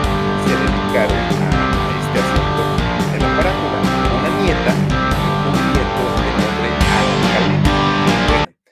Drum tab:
CC |----------------|----------------|----------------|----------------|
HH |o---o---o---o---|o---o---o---o---|o---o---o---o---|o---o---o---o---|
SD |----o-------o---|----o-------o---|----o-------o---|----o----o--o---|
BD |o-----o---o---o-|o-----o---o---o-|o-----o---o---o-|o-----o---o-----|

CC |x---x---x---x---|
HH |----------------|
SD |----o-------o---|
BD |o-------o-----o-|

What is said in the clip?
se dedicaron a, a este asunto de la farándula. Una nieta y un nieto de nombre Alan Caleb. Bueno,